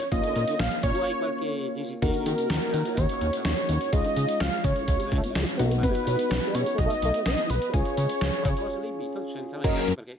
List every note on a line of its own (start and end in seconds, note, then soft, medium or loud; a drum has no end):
0.00 closed hi-hat medium
0.12 0.21 A#1 loud
0.12 1.98 A#3 medium
0.12 1.98 C#4 medium
0.12 1.98 F4 medium
0.12 0.61 D#5 loud
0.12 kick loud
0.12 closed hi-hat medium
0.23 closed hi-hat soft
0.36 0.45 A#2 loud
0.36 closed hi-hat medium
0.48 closed hi-hat medium
0.59 0.69 A#1 loud
0.59 0.83 F5 loud
0.59 snare loud
0.59 closed hi-hat medium
0.72 closed hi-hat soft
0.83 0.92 A#2 loud
0.83 1.74 C#5 loud
0.83 kick medium
0.83 closed hi-hat medium
0.95 closed hi-hat soft
2.02 2.11 D#2 loud
2.02 3.89 A#3 medium
2.02 3.89 D#4 medium
2.02 3.89 F#4 medium
2.02 2.99 A#4 loud
2.02 kick loud
2.02 closed hi-hat medium
2.14 closed hi-hat soft
2.26 2.35 D#3 loud
2.26 closed hi-hat medium
2.38 closed hi-hat medium
2.50 2.59 D#2 loud
2.50 snare loud
2.50 closed hi-hat medium
2.62 closed hi-hat soft
2.74 2.83 D#3 loud
2.74 closed hi-hat medium
2.85 closed hi-hat soft
2.97 3.07 D#2 loud
2.97 3.45 C#5 loud
2.97 kick medium
2.97 closed hi-hat medium
3.09 closed hi-hat soft
3.21 3.31 D#2 loud
3.21 closed hi-hat medium
3.33 closed hi-hat medium
3.45 3.54 D#2 loud
3.45 3.94 C#5 loud
3.45 snare loud
3.45 closed hi-hat medium
3.57 closed hi-hat soft
3.69 3.78 D#2 loud
3.69 closed hi-hat medium
3.81 closed hi-hat medium
3.93 4.02 C#2 loud
3.93 5.56 G#3 medium
3.93 5.56 C#4 medium
3.93 5.56 F4 medium
3.93 4.42 D#5 loud
3.93 kick loud
3.93 closed hi-hat medium
4.04 closed hi-hat soft
4.16 4.26 C#3 medium
4.16 closed hi-hat medium
4.28 closed hi-hat medium
4.40 4.50 C#2 loud
4.40 4.66 F5 loud
4.40 snare loud
4.40 closed hi-hat medium
4.52 closed hi-hat soft
4.64 4.73 C#3 loud
4.64 5.59 C#5 loud
4.64 kick medium
4.64 closed hi-hat medium
4.76 closed hi-hat soft
4.88 4.97 C#2 loud
4.88 kick medium
4.88 closed hi-hat medium
5.00 closed hi-hat medium
5.12 5.21 C#2 loud
5.12 kick medium
5.12 closed hi-hat medium
5.24 closed hi-hat medium
5.35 5.45 C#2 loud
5.35 snare loud
5.35 closed hi-hat medium
5.48 closed hi-hat soft
5.59 5.87 B1 loud
5.59 7.46 B3 medium
5.59 7.46 D#4 medium
5.59 7.46 F#4 medium
5.59 closed hi-hat medium
5.71 closed hi-hat medium
5.83 6.56 B4 loud
5.83 kick loud
5.83 closed hi-hat medium
5.95 closed hi-hat soft
6.07 6.16 B2 loud
6.07 closed hi-hat medium
6.19 closed hi-hat medium
6.31 6.40 B1 loud
6.31 snare loud
6.31 closed hi-hat medium
6.43 closed hi-hat soft
6.55 6.64 B2 loud
6.55 6.80 C#5 loud
6.55 closed hi-hat medium
6.66 closed hi-hat soft
6.78 6.88 B1 loud
6.78 7.25 D#5 loud
6.78 kick medium
6.78 closed hi-hat medium
6.90 closed hi-hat soft
7.02 7.11 B1 loud
7.02 closed hi-hat medium
7.14 closed hi-hat medium
7.26 7.35 B1 loud
7.26 7.51 D#5 loud
7.26 snare loud
7.26 closed hi-hat medium
7.38 closed hi-hat soft
7.50 7.59 B1 loud
7.50 7.75 B4 medium
7.50 closed hi-hat medium
7.62 closed hi-hat medium
7.74 7.83 C#2 medium
7.74 9.60 C#4 medium
7.74 9.60 F4 medium
7.74 9.60 G#4 medium
7.74 9.40 C#5 loud
7.74 kick loud
7.74 closed hi-hat medium
7.85 closed hi-hat soft
7.97 8.07 C#3 loud
7.97 closed hi-hat medium
8.09 closed hi-hat medium
8.21 8.30 C#2 loud
8.21 snare loud
8.21 closed hi-hat medium
8.33 closed hi-hat soft
8.45 8.54 C#3 medium
8.45 kick medium
8.45 closed hi-hat medium
8.57 closed hi-hat soft
9.64 9.73 F#1 loud
9.64 9.96 F#3 medium
9.64 9.96 C#4 medium
9.64 9.96 F#4 medium
9.64 9.96 G#4 medium
9.64 9.96 A#4 medium
9.64 9.96 A#4 loud
9.64 9.74 D#5 loud
9.64 kick loud
9.64 closed hi-hat medium
9.64 crash loud
9.76 closed hi-hat soft
9.88 9.96 F#2 loud
9.88 closed hi-hat medium